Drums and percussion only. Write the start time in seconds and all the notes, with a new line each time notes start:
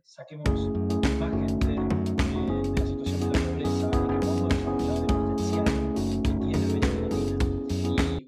0.46 kick, closed hi-hat, muted conga
0.90 closed hi-hat
1.03 kick, snare, clap, closed hi-hat, high conga
1.48 closed hi-hat
1.61 kick, closed hi-hat, muted conga
1.90 muted conga, low conga
2.06 closed hi-hat
2.18 kick, snare, clap, closed hi-hat, high conga
2.47 high conga
2.64 closed hi-hat
2.77 kick, closed hi-hat, muted conga
3.06 open hi-hat
3.22 closed hi-hat
3.34 kick, snare, clap, closed hi-hat, high conga
3.65 open hi-hat
3.80 closed hi-hat
3.93 kick, closed hi-hat, muted conga
4.22 open hi-hat, muted conga
4.38 closed hi-hat
4.50 kick, snare, clap, closed hi-hat, high conga
4.79 open hi-hat, high conga
4.96 closed hi-hat
5.09 kick, closed hi-hat, muted conga
5.38 open hi-hat
5.53 closed hi-hat
5.66 kick, snare, clap, closed hi-hat, high conga
5.96 open hi-hat
6.12 closed hi-hat
6.25 kick, closed hi-hat, muted conga
6.54 open hi-hat, muted conga, low conga
6.70 closed hi-hat
6.82 kick, snare, clap, closed hi-hat, high conga
7.11 open hi-hat, high conga
7.28 closed hi-hat
7.40 kick, closed hi-hat, muted conga
7.69 open hi-hat
7.85 closed hi-hat
7.98 kick, snare, clap, closed hi-hat, high conga